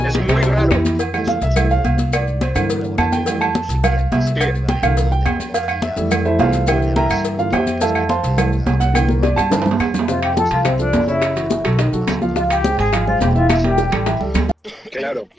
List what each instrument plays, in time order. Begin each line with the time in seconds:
Already playing: upright bass B1, flute G#5
0.00 grand piano D#3 D#4 F#4, high conga, maracas
0.15 high bongo, high conga, high timbale, maracas
0.28 upright bass C2, grand piano C3 C4 C5, high bongo, high conga, high timbale, claves, maracas
0.43 high bongo, high conga, maracas
0.57 grand piano E3 E4 G4, high bongo, high conga, maracas
0.71 upright bass F2, grand piano E3 E4 G4, high bongo, low bongo, high conga, high timbale, claves, maracas
0.85 high bongo, high conga, high timbale, maracas
0.99 cowbell, high conga, low agogo, maracas
1.13 grand piano E3 G3 A3, high conga, low agogo, claves, maracas
1.27 grand piano F5, cowbell, high conga, maracas
1.42 upright bass C2, grand piano E5, cowbell, high conga, maracas
1.56 grand piano E3 G3 A3, cowbell, high conga, low conga, low agogo, claves, maracas
1.70 grand piano F5, high conga, maracas
1.84 upright bass C2, cowbell, high conga, low agogo, maracas
1.98 cowbell, high conga, maracas
2.12 grand piano D5, cowbell, high conga, low agogo, claves, maracas
2.27 high conga, maracas
2.41 grand piano C5, cowbell, high conga, low agogo, maracas
2.55 upright bass G2, grand piano D3 E3 A#3, cowbell, high conga, low agogo, claves, maracas
2.70 cowbell, high conga, maracas
2.84 high conga, maracas
2.98 upright bass F2, grand piano A5, cowbell, high conga, low agogo, claves, maracas
3.12 grand piano G5, high conga, low agogo, maracas
3.26 grand piano E3 G3 A3, cowbell, high conga, low agogo, maracas
3.41 grand piano A5, high conga, low agogo, claves, maracas
3.55 cowbell, high conga, maracas
3.69 upright bass C2, cowbell, high conga, maracas
3.84 grand piano F5, cowbell, high conga, low conga, low agogo, claves, maracas
3.98 high conga, maracas
4.11 upright bass C2, grand piano E5, cowbell, high conga, low timbale, low agogo, maracas
4.27 cowbell, maracas
4.40 cowbell, high conga, low agogo, claves, maracas
4.54 high conga, maracas
4.69 grand piano G5, cowbell, high conga, low agogo, maracas
4.83 upright bass C2, grand piano D3 E3 A#3 F5, cowbell, high conga, low agogo, claves, maracas
4.97 cowbell, high conga, maracas
5.12 grand piano G5, high conga, maracas
5.25 upright bass F2, cowbell, high conga, low timbale, low agogo, claves, maracas
5.40 high conga, low agogo, maracas
5.54 grand piano F5, cowbell, high conga, low agogo, maracas
5.68 high conga, low agogo, claves, maracas
5.82 grand piano E5, cowbell, high conga, maracas
5.96 upright bass F2, grand piano E3 G3 A3, cowbell, high conga, maracas
6.11 cowbell, high conga, low conga, low agogo, claves, maracas
6.25 grand piano E4 A4 C5 E5, high conga, maracas
6.39 upright bass C2, grand piano F4 A4 C5 F5, cowbell, high conga, low timbale, low agogo, maracas
6.53 cowbell, high conga, maracas
6.67 grand piano D3 E3 A#3 G4 C5 E5 G5, cowbell, high conga, low agogo, claves, maracas
6.82 high conga, maracas
6.96 grand piano A#4 E5 G5 A#5, cowbell, high conga, low agogo, maracas
7.10 upright bass G2, cowbell, high conga, low agogo, claves, maracas
7.25 cowbell, high conga, maracas
7.38 grand piano D3 E3 A#3 F4 F5, high conga, maracas
7.52 upright bass F2, grand piano G4 C5 E5 G5, cowbell, high conga, low timbale, low agogo, claves, maracas
7.67 high conga, low agogo, maracas
7.81 grand piano E3 G3 A3 A4 E5 F5 A5, cowbell, high conga, low agogo, maracas
7.95 high conga, low agogo, claves, maracas
8.09 grand piano C5 F5 A5 C6, cowbell, high conga, maracas
8.23 upright bass C2, cowbell, high conga, maracas
8.37 grand piano E3 G3 A3, cowbell, high conga, low conga, low agogo, claves, maracas
8.52 high conga, maracas
8.66 upright bass C2, cowbell, high conga, low timbale, low agogo, maracas
8.80 grand piano F#5, cowbell, maracas
8.94 grand piano D3 E3 A#3 G5, cowbell, high conga, low agogo, claves, maracas
9.09 grand piano A#4, high conga, maracas
9.22 grand piano D5, cowbell, high bongo, high conga, low agogo, maracas
9.36 upright bass G2, grand piano A5, cowbell, high bongo, low agogo, claves, maracas
9.50 grand piano D3 E3 A#3, cowbell, low bongo, low conga, high timbale, maracas
9.62 high timbale
9.66 low bongo, low conga, maracas
9.71 low timbale
9.79 upright bass F2, cowbell, low timbale, low agogo, claves, maracas
9.94 low bongo, low conga, low agogo, maracas
9.99 low timbale
10.08 grand piano C3 C4 C5, flute F4, vibraphone F5, high bongo, maracas
10.23 flute G4, vibraphone G5, high conga, high timbale, claves
10.37 grand piano F3 F4 A4, flute A4, vibraphone A5, high bongo, high conga, low timbale, maracas
10.50 upright bass C2, flute F4, vibraphone F5, high bongo, high conga, high timbale, maracas
10.65 grand piano C3 C4 C5, flute C4, vibraphone C5, high bongo, high conga, low conga, high timbale, claves, maracas
10.79 grand piano F3 F4 A4, flute D4, vibraphone D5, high bongo, high conga, maracas
10.93 upright bass F#1, high bongo, low bongo, high conga, high timbale, low timbale, maracas
11.07 grand piano C#3 C#4 C#5, flute E4, vibraphone E5, high bongo, maracas
11.22 high bongo, high conga, high timbale, claves, maracas
11.36 grand piano E3 E4 F#4, high conga, high timbale, maracas
11.50 high bongo, high conga, low timbale, maracas
11.64 upright bass B1, grand piano F#3 F#4 A4, high bongo, high conga, high timbale, claves, maracas
11.79 grand piano D#3 D#4 D#5, high bongo, high conga, high timbale, maracas
11.93 upright bass B1, grand piano F#3 F#4 A4, high bongo, high conga, maracas
12.07 upright bass C#2, high bongo, low bongo, high conga, high timbale, low timbale, claves, maracas
12.22 grand piano F3 F4 F5, high bongo, high conga, maracas
12.36 grand piano F3 F4 F5, flute F4, vibraphone F5, high bongo, high conga, maracas
12.50 flute G4, vibraphone G5, high conga, high timbale, claves, maracas
12.64 grand piano G#3 G#4 C5, high bongo, high conga, low timbale, maracas
12.78 upright bass G#1, flute G#4, vibraphone G#5, high bongo, high conga, high timbale, maracas
12.93 grand piano F3 F4 F5, high bongo, high conga, low conga, high timbale, claves, maracas
13.07 grand piano G#3 G#4 C5, flute F4, vibraphone F5, high bongo, high conga, low conga
13.20 upright bass E1, flute G4, vibraphone G5, high bongo, low bongo, high conga, high timbale, low timbale, maracas
13.35 grand piano E3 E4 E5, flute F4, vibraphone F5, high bongo, maracas
13.50 flute E4, vibraphone E5, high bongo, high conga, high timbale, claves, maracas
13.64 grand piano G3 G4 A#4, flute G4, vibraphone G5, high conga, high timbale
13.78 high bongo, high conga, low timbale, maracas
13.92 upright bass A1, grand piano G3 G4 A4, high bongo, low conga, high timbale, claves, maracas
14.06 grand piano E3 E4 E5, high bongo, low conga, high timbale, maracas
14.20 upright bass C#2, grand piano G3 G4 A4, high bongo, low conga
14.34 upright bass D2, high bongo, low bongo, low conga, high timbale, low timbale, claves, maracas